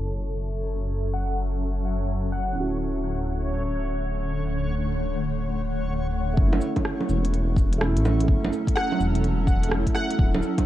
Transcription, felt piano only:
Already playing: C#4 E4 A4
2.52 C#4 E4
2.60 F#4
6.33 A3 C#4
6.41 E4
7.78 A3 C#4
7.82 E4
8.23 A3
8.28 C#4
8.32 E4
9.69 A3 C#4
9.73 E4
10.15 F#3 C#4
10.23 E4

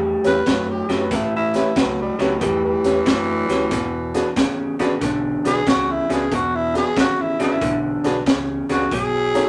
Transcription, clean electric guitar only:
Already playing: A2 G3
0.46 A2 F#3
0.89 A2 F#3
1.11 A2 E3
1.76 A2 F#3
2.19 A2 F#3
2.41 A2 G3
3.06 A2 F#3
3.49 A2 F#3
3.71 E2 B2
4.36 E2 C#3
4.79 E2 C#3
5.01 E2 D3
5.67 E2 C#3
6.10 E2 C#3
6.32 E2 B2
6.97 E2 C#3
7.39 E2 C#3
7.61 E2 D3
8.27 E2 C#3
8.69 E2 C#3
8.92 B2 F#3

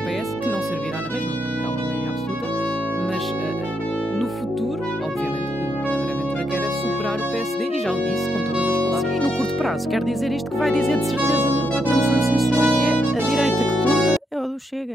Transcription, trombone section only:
Already playing: E3 C#4
1.07 D#3
2.43 E3
5.15 F3 C#4
7.84 F#3 A#3
10.51 E3 C#4
11.18 E3 C#4
11.84 D#3 C#4
12.51 D#3 C#4
13.19 E3 C#4
13.85 E3 C#4

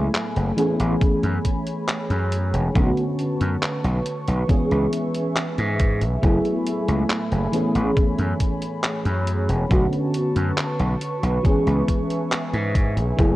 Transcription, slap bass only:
0.36 F#1
0.80 A1
1.23 F#2
2.10 F#2
2.54 E1
2.75 B1
3.41 F#2
3.84 B1
4.28 B1
4.71 C#2
5.58 G#2
6.01 B1
6.23 F#1
6.88 C#2
7.32 F#1
7.75 A1
8.19 F#2
9.06 F#2
9.49 E1
9.71 B1
10.36 F#2
10.80 B1
11.23 B1
11.67 C#2
12.53 G#2
12.97 B1
13.19 F#1

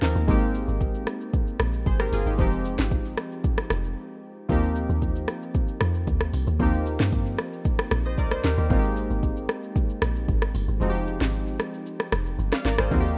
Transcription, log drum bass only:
0.02 D#2
0.16 D#2
0.28 G#1
0.68 G#1
1.60 A#1
1.86 G#1
2.12 G1
2.26 G#1
2.39 F1
2.79 G#1
3.70 F1
4.49 D#2
4.89 D#2
5.81 F2
6.07 D#2
6.33 C2
6.47 D#2
6.60 D#2
7.00 G2
7.91 A#1
8.18 C2
8.44 D#2
8.58 D#2
8.70 G#1
9.10 G#1
10.02 A#1
10.28 G#1
10.55 G1
10.68 G#1
10.81 F1
11.21 G#1
12.13 F1
12.39 G1
12.65 G#1
12.79 G#1
12.91 D#2

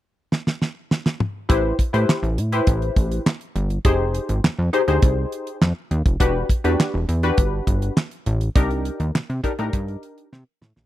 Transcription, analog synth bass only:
1.50 A1
1.94 A2
2.23 A1
2.38 A2
2.67 A1
2.96 A1
3.56 G1
3.85 F1
4.29 G#1
4.44 F2
4.59 F2
4.88 D2
5.03 C2
5.62 F2
5.91 D#2
6.06 F1
6.20 E1
6.65 E2
6.94 E1
7.09 E2
7.38 G1
7.67 G1
8.26 A1
8.56 C2
9.00 D#2
9.15 C3
9.30 C3
9.59 A2
9.73 G2
10.33 C3
10.62 A2
10.76 A#1

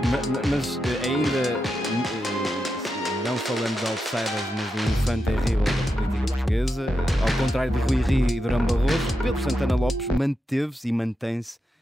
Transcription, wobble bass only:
4.87 F1
5.67 F1
5.87 F1
6.07 C2
7.28 F1
7.69 C2
8.09 F1
8.89 F1
9.09 F1
9.30 C2

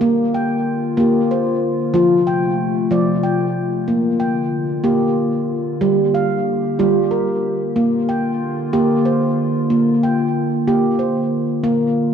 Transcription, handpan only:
Already playing: A#4
0.01 A#3
0.34 G5
0.97 A#3 G4
1.31 C5
1.94 F3 F4
2.27 G5
2.91 F3 D5
3.23 G5
3.88 A#3
4.20 G5
4.84 A#3 G4
5.81 G3
6.14 F5
6.79 G3 F4
7.11 A#4
7.76 A#3
8.09 G5
8.73 A#3 G4
9.05 C5
9.70 A#3
10.03 G5
10.68 A#3 G4
10.99 C5
11.64 A#3

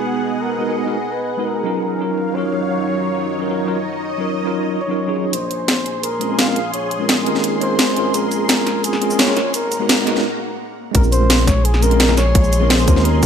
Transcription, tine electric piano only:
Already playing: G#3 B3 D#4 F#4 G#4
0.58 G#3 B3 D#4 F#4 A#4
0.67 G#3 B3 D#4 F#4 A#4
0.84 G#3 B3 D#4 F#4 A#4
1.37 G#3 B3 D#4 F#4 A#4
1.63 F#3 C#4 D#4 F4 A#4
1.99 F#3 C#4 D#4 F4 A#4
2.32 F#3 C#4 D#4
2.37 F4 A#4
3.39 F#3 C#4 D#4 F4 A#4
3.48 F#3 C#4 D#4 F4 A#4
3.65 F#3 C#4 D#4 F4 A#4
4.18 F#3 C#4 D#4 F4 A#4
4.44 F#3 C#4 D#4 F4 A#4
4.88 F#3 C#4 D#4 F4 A#4
5.06 F#3 C#4 D#4 F4 G#4
6.20 G#3 C4 C#4 F4 A#4
6.29 G#3 C4 C#4 F4 A#4
6.46 G#3 C4 C#4 F4 A#4
6.98 G#3 C4 C#4 F4 A#4
7.24 G#3 C4 C#4 F4 A#4
7.60 G#3 C4 C#4 F4 A#4
7.93 G#3 C4 C#4
7.98 F4 A#4
9.00 G#3 C4 C#4 F4 A#4
9.09 G#3 C4 C#4 F4 A#4
9.27 G#3 C4 C#4 F4 A#4
9.79 G#3 B3 D#4 F#4 A#4
10.05 G#3 B3 D#4 F#4 A#4
10.92 G#3 C4 C#4
10.96 F4 A#4
11.81 G#3 C4 C#4 F4 A#4
11.90 G#3 C4 C#4 F4 A#4
12.07 G#3 C4 C#4 F4 A#4
12.60 G#3 C4 C#4 F4 A#4
12.86 G#3 C4 C#4 F4 A#4

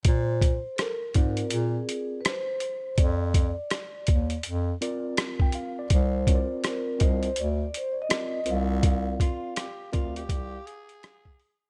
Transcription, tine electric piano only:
1.15 C4 F4 A#4 D5
4.81 C4 F4 A#4 D5
5.42 G5
5.55 F5
5.79 D5
6.28 C4 F4 A#4 C#5
6.35 D5
6.99 C4 F4 A#4 D#5
8.09 C4 F4 A#4 D5
8.45 C4 F4 A#4 C5
8.53 D5
9.92 C4 F4 A#4 D5

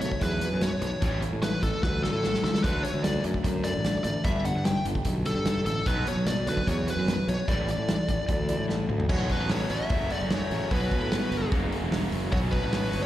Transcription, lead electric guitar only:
0.01 C#5
0.22 B4
0.62 C#5
0.82 C#5
1.43 B4
1.63 A4
1.84 B4
2.03 A4
2.44 A4
2.64 B4
2.83 C#5
3.04 D5
3.64 D5
4.04 D5
4.25 E5
4.45 F#5
4.66 G5
5.26 A4
5.66 A4
5.87 B4
6.08 C#5
6.27 D5
6.49 B4
6.68 C#5
6.90 B4
7.29 C#5
7.49 D5
9.10 C#5
9.32 B4
9.51 C#5
9.71 E5
10.12 D5
10.32 C#5
10.72 B4
12.32 C#5
12.52 B4

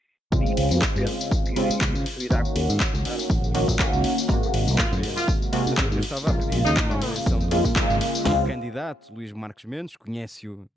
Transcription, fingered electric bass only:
0.32 C#2
0.58 C#2
0.71 F2
0.96 G#2
1.70 muted fingered electric bass stroke
1.81 C#2
1.94 C#3
2.31 D#2
2.56 D#2
2.69 G#2
2.94 C#2
3.30 A#1
3.68 A#1
3.93 C#2
4.29 G#1
4.54 G#1
4.67 C2
4.92 F#2
5.66 muted fingered electric bass stroke
5.78 G#1
5.91 G#2
6.27 A#1
6.52 A#1
6.66 D#2
6.90 G#2
7.26 F2
7.64 A#2
7.89 G#1
8.26 C#2

